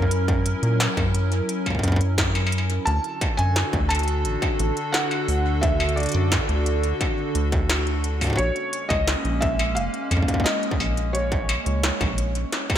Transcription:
Already playing: F#2 F#3 C#4 E4 A#4
0.02 kick
0.11 closed hi-hat
0.28 kick, closed hi-hat
0.46 closed hi-hat
0.63 A#2, closed hi-hat
0.80 snare, closed hi-hat
0.97 F#2, kick, closed hi-hat, struck metal
1.15 closed hi-hat
1.32 closed hi-hat
1.49 closed hi-hat
1.66 kick, closed hi-hat, struck metal
1.70 kick
1.75 kick
1.79 kick
1.83 F#2, kick, closed hi-hat
1.88 kick
1.92 kick
1.96 kick
2.01 closed hi-hat
2.18 kick, snare, closed hi-hat
2.35 closed hi-hat, struck metal
2.47 struck metal
2.52 closed hi-hat
2.58 struck metal
2.70 closed hi-hat
2.85 D2 D3 D4 F#4 A4 A5, closed hi-hat
3.04 closed hi-hat
3.21 kick, closed hi-hat, struck metal
3.37 F#2 G#5, closed hi-hat
3.56 snare, closed hi-hat
3.73 D2, kick, closed hi-hat
3.89 A5, closed hi-hat, struck metal
3.95 closed hi-hat
3.99 closed hi-hat
4.03 closed hi-hat
4.08 closed hi-hat
4.25 A1, closed hi-hat
4.42 kick, closed hi-hat, struck metal
4.59 A1, closed hi-hat
4.77 closed hi-hat
4.92 F#5, snare, closed hi-hat
5.11 closed hi-hat, struck metal
5.28 D2, open hi-hat
5.61 E5, kick, closed hi-hat
5.80 struck metal
5.89 closed hi-hat
5.96 D5, closed hi-hat
6.00 closed hi-hat
6.03 closed hi-hat
6.06 closed hi-hat
6.09 closed hi-hat
6.12 closed hi-hat
6.14 F#2, closed hi-hat
6.32 kick, snare, closed hi-hat, struck metal
6.49 D2, closed hi-hat
6.66 closed hi-hat
6.83 closed hi-hat
7.01 kick, closed hi-hat, struck metal
7.35 D2, closed hi-hat
7.52 kick, closed hi-hat
7.70 snare, closed hi-hat, struck metal
7.87 closed hi-hat
8.04 closed hi-hat
8.21 kick, open hi-hat, struck metal
8.24 kick
8.27 kick
8.30 kick
8.33 kick
8.36 A#1 G#3 A#3 C#4 C#5, kick, closed hi-hat
8.56 closed hi-hat
8.73 closed hi-hat
8.89 C#2 D#5, kick, closed hi-hat, struck metal
9.08 snare, closed hi-hat
9.25 A#1, closed hi-hat
9.41 E5, kick, closed hi-hat
9.59 closed hi-hat, struck metal
9.75 F1 F5, closed hi-hat
9.94 closed hi-hat
10.11 F2, kick, closed hi-hat, struck metal
10.17 kick
10.23 kick
10.28 kick, closed hi-hat
10.34 kick
10.40 kick
10.44 D#5, snare, closed hi-hat
10.63 closed hi-hat
10.71 kick
10.80 A#1, open hi-hat, struck metal
10.97 closed hi-hat
11.13 C#5, closed hi-hat
11.32 kick, closed hi-hat
11.49 closed hi-hat, struck metal
11.66 C#2, closed hi-hat
11.83 snare, closed hi-hat
12.01 A#1, kick, closed hi-hat, struck metal
12.18 closed hi-hat
12.35 closed hi-hat
12.52 snare, closed hi-hat
12.70 kick, closed hi-hat, struck metal

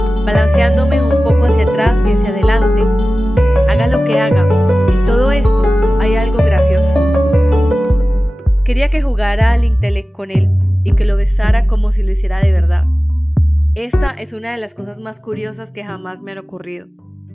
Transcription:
Already playing: F#1 F#3 G#3 A3 C#4 F#4 A4
0.16 A3
0.35 D2 D3 D5
0.54 F#3 C#5
0.73 A3
0.92 C#4 D5
1.10 D4 C#5
1.29 D2 D3 B4
1.48 F#3 A4
1.67 A3 B4
1.86 F#1 F#3 F#4
2.05 G#3 G#4
2.24 A3
2.43 F#1 C#4 A4
2.61 F#4 G#4
2.80 F#3 A4
2.99 A3
3.18 A3
3.37 B1 D3 B4
3.55 F#3 C#5
3.74 B2 B3
3.84 B1
3.93 D4 D5
4.12 C#5 D5
4.30 F#2 D3 B4
4.50 F#3 A4
4.68 B3 B4
4.88 F#1 F#3 F#4
5.07 G#3 G#4
5.25 A3
5.44 F#1 C#4 A4
5.63 F#4 G#4
5.82 F#3 A4
6.01 A3
6.20 A3
6.39 D2 D3 D5
6.58 F#3 C#5
6.77 A3
6.95 C#4 D5
7.14 D4 C#5
7.33 D2 D3 B4
7.52 F#3 A4
7.70 A3 B4
7.90 F#1
8.46 F#1
9.41 B1
9.78 B2
9.88 B1
10.35 F#2
10.92 F#1
11.48 F#1
12.43 D2
13.37 D2
13.93 F#1 F#4

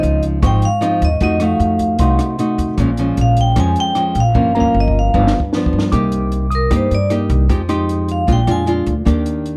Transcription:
Already playing: C#3 F3 C4 D#4 D#5
0.03 C#2, closed hi-hat
0.23 kick, closed hi-hat
0.42 G#1 G#2 F3 C4 D#4 C#6, kick, cross-stick, closed hi-hat
0.46 G5
0.62 F5, closed hi-hat
0.81 F3 C4 D#4, cross-stick, closed hi-hat
1.01 D#2 D#5, kick, closed hi-hat
1.21 F2 F3 A3 D#4 F#4 D#5, kick, closed hi-hat
1.40 A3 D#4 F#4 F5, cross-stick, closed hi-hat
1.60 F2, closed hi-hat
1.79 kick, closed hi-hat
1.99 C2 C3 A3 D#4 F#4 C6, kick, closed hi-hat
2.19 cross-stick, closed hi-hat
2.39 A3 D#4 F#4, closed hi-hat
2.58 F2, kick, closed hi-hat
2.78 A#1 A#2 F3 G#3 C#4, kick, cross-stick, closed hi-hat
2.97 F3 G#3 C#4, closed hi-hat
3.17 A#1, closed hi-hat
3.21 F5
3.37 kick, closed hi-hat
3.41 G5
3.56 F2 F3 G#3 C#4 G#5, kick, cross-stick, closed hi-hat
3.76 closed hi-hat
3.80 G5
3.95 F3 G#3 C#4, cross-stick, closed hi-hat
4.15 A#1, kick, closed hi-hat
4.20 F5
4.34 G1 G2 F3 A#3 C#4, kick
4.55 F3 A#3 C#4 A#5
4.60 F5, kick
4.74 G1
4.80 D#5
4.88 kick
4.99 F5
5.14 G1 G2 F3 B3 D4, kick
5.27 snare
5.40 kick
5.53 F3 B3 D4, snare
5.66 kick
5.73 G2
5.79 snare
5.92 C2 C3 A#3 D#4 G4 D6, kick, cross-stick, closed hi-hat
6.12 closed hi-hat
6.32 closed hi-hat
6.50 D#6, closed hi-hat
6.55 A#4
6.70 G2 A#3 D#4 G4, kick, cross-stick, closed hi-hat
6.76 C5
6.91 G2 D5, closed hi-hat
7.10 A#3 D#4 G4, cross-stick, closed hi-hat
7.29 C2, closed hi-hat
7.49 F2 F3 G#3 D#4 G4, kick, closed hi-hat
7.69 G#3 D#4 G4 C6, cross-stick, closed hi-hat
7.89 closed hi-hat
8.08 F5, closed hi-hat
8.27 A#1 A#2 G#3 D4 F4, kick, closed hi-hat
8.33 G5
8.47 F2 G#3 D4 F4, cross-stick, closed hi-hat
8.51 G#5
8.66 G#3 D4 F4, closed hi-hat
8.86 D2, closed hi-hat
9.05 D#2 D#3 A#3 D4 G4, kick, cross-stick, closed hi-hat
9.26 closed hi-hat
9.46 closed hi-hat

